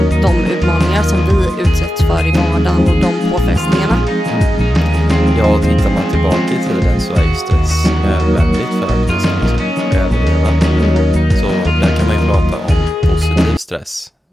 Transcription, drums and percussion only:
0.11 ride, shaker
0.27 kick, ride, shaker
0.46 snare, shaker
0.62 ride
0.81 snare, shaker
0.96 ride, shaker
1.15 snare, shaker
1.30 kick, ride
1.49 shaker
1.64 kick, ride, shaker
1.83 ride, shaker
1.99 kick, ride
2.18 ride, shaker
2.33 snare, ride, shaker
2.52 shaker
2.69 ride
2.86 kick, shaker
3.02 ride, shaker
3.21 shaker
3.37 ride
3.55 shaker
3.72 snare, ride, shaker
3.90 snare, shaker
4.07 ride
4.25 snare, shaker
4.41 kick, ride, shaker
4.58 shaker
4.75 snare, ride
4.94 snare, shaker
5.09 snare, ride, shaker
5.27 snare, shaker
5.44 ride
5.62 ride, shaker
5.78 kick, ride, shaker
5.96 snare, shaker
6.13 ride
6.31 snare, shaker
6.47 ride, shaker
6.66 snare, shaker
6.82 kick, ride
7.00 shaker
7.15 kick, ride, shaker
7.34 ride, shaker
7.51 kick, ride
7.68 ride, shaker
7.85 snare, ride, shaker
8.03 shaker
8.20 ride
8.37 kick, shaker
8.53 ride, shaker
8.72 shaker
8.89 ride
9.07 shaker
9.23 snare, ride, shaker
9.42 snare, shaker
9.58 ride
9.76 snare, shaker
9.92 kick, ride, shaker
10.11 shaker
10.27 ride
10.45 snare, shaker
10.61 snare, ride, shaker
10.79 snare, shaker
10.96 ride
11.13 ride, shaker
11.30 kick, ride, shaker
11.49 snare, shaker
11.65 ride
11.83 snare, shaker
11.99 ride, shaker
12.18 snare, shaker
12.34 kick, ride
12.52 shaker
12.68 kick, ride, shaker
12.87 ride, shaker
13.03 kick, ride
13.21 ride, shaker
13.37 snare, ride, shaker

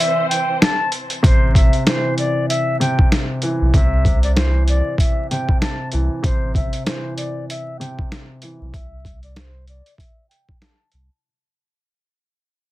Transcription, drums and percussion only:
0.00 closed hi-hat
0.31 closed hi-hat
0.62 snare, closed hi-hat
0.92 closed hi-hat
1.10 closed hi-hat
1.24 kick, closed hi-hat
1.55 kick, closed hi-hat
1.73 closed hi-hat
1.87 snare, closed hi-hat
2.18 closed hi-hat
2.50 closed hi-hat
2.81 closed hi-hat
2.99 kick
3.12 snare, closed hi-hat
3.42 closed hi-hat
3.74 kick, closed hi-hat
4.05 kick, closed hi-hat
4.23 closed hi-hat
4.37 snare, closed hi-hat
4.68 closed hi-hat
4.98 kick, closed hi-hat
5.31 closed hi-hat
5.49 kick
5.62 snare, closed hi-hat
5.92 closed hi-hat
6.24 kick, closed hi-hat
6.55 kick, closed hi-hat
6.73 closed hi-hat
6.86 snare, closed hi-hat
7.18 closed hi-hat
7.50 closed hi-hat
7.81 closed hi-hat
7.99 kick
8.12 snare, closed hi-hat
8.42 closed hi-hat
8.74 kick, closed hi-hat
9.05 kick, closed hi-hat
9.23 closed hi-hat
9.36 snare, closed hi-hat
9.67 closed hi-hat
9.86 closed hi-hat
9.98 kick, closed hi-hat
10.31 closed hi-hat
10.49 kick
10.62 snare, closed hi-hat
10.92 closed hi-hat

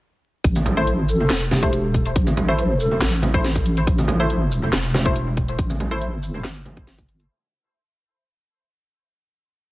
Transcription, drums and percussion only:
0.44 kick, closed hi-hat
0.56 high conga, shaker
0.66 closed hi-hat, low conga
0.87 closed hi-hat
1.09 shaker
1.20 high conga
1.30 snare, clap, closed hi-hat
1.51 snare, closed hi-hat, high conga, low conga
1.63 kick
1.73 closed hi-hat
1.94 kick, closed hi-hat
2.06 closed hi-hat
2.16 kick, closed hi-hat
2.27 high conga, shaker
2.37 closed hi-hat, low conga
2.59 closed hi-hat
2.80 shaker
2.91 high conga
3.02 snare, clap, closed hi-hat
3.22 closed hi-hat, high conga, low conga
3.34 kick
3.44 snare, closed hi-hat
3.55 kick, shaker
3.66 closed hi-hat
3.77 closed hi-hat
3.87 kick, closed hi-hat
3.98 high conga, shaker
4.08 closed hi-hat, low conga
4.30 closed hi-hat
4.52 shaker
4.62 high conga
4.73 snare, clap, closed hi-hat
4.94 snare, closed hi-hat, high conga, low conga
5.06 kick
5.16 closed hi-hat
5.37 kick, closed hi-hat
5.48 closed hi-hat
5.59 kick, closed hi-hat
5.70 high conga, shaker
5.80 closed hi-hat, low conga
6.02 closed hi-hat
6.23 shaker
6.34 high conga
6.44 snare, clap, closed hi-hat
6.65 closed hi-hat, high conga, low conga
6.77 kick
6.87 snare, closed hi-hat
6.98 kick, shaker
7.09 closed hi-hat
7.20 closed hi-hat

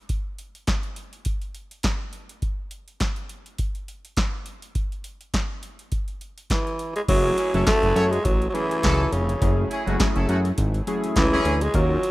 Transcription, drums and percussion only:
0.09 kick, closed hi-hat
0.38 closed hi-hat
0.55 closed hi-hat
0.67 kick, snare, clap, closed hi-hat
0.83 closed hi-hat
0.96 closed hi-hat
1.13 closed hi-hat
1.25 kick, closed hi-hat
1.42 closed hi-hat
1.55 closed hi-hat
1.71 closed hi-hat
1.83 kick, snare, clap, closed hi-hat
2.13 closed hi-hat
2.29 closed hi-hat
2.42 kick, closed hi-hat
2.71 closed hi-hat
2.88 closed hi-hat
3.00 kick, snare, clap, closed hi-hat
3.16 closed hi-hat
3.29 closed hi-hat
3.46 closed hi-hat
3.58 kick, closed hi-hat
3.75 closed hi-hat
3.88 closed hi-hat
4.05 closed hi-hat
4.17 kick, snare, clap, closed hi-hat
4.46 closed hi-hat
4.62 closed hi-hat
4.75 kick, closed hi-hat
4.92 closed hi-hat
5.04 closed hi-hat
5.21 closed hi-hat
5.34 kick, snare, clap, closed hi-hat
5.63 closed hi-hat
5.79 closed hi-hat
5.92 kick, closed hi-hat
6.08 closed hi-hat
6.21 closed hi-hat
6.38 closed hi-hat
6.50 kick, snare, clap, closed hi-hat
6.67 closed hi-hat
6.79 closed hi-hat
6.96 closed hi-hat
7.08 kick, closed hi-hat, crash
7.38 closed hi-hat
7.54 closed hi-hat
7.67 kick, snare, clap, closed hi-hat
7.83 closed hi-hat
7.96 closed hi-hat
8.13 closed hi-hat
8.25 kick, closed hi-hat
8.42 closed hi-hat
8.55 closed hi-hat
8.71 closed hi-hat
8.83 kick, snare, clap, closed hi-hat
9.12 closed hi-hat
9.29 closed hi-hat
9.42 kick, closed hi-hat
9.71 closed hi-hat
9.87 closed hi-hat
10.00 kick, snare, clap, closed hi-hat
10.16 closed hi-hat
10.29 closed hi-hat
10.45 closed hi-hat
10.58 kick, closed hi-hat
10.74 closed hi-hat
10.87 closed hi-hat
11.04 closed hi-hat
11.16 kick, snare, clap, closed hi-hat
11.45 closed hi-hat
11.61 closed hi-hat
11.74 kick, closed hi-hat
12.03 closed hi-hat

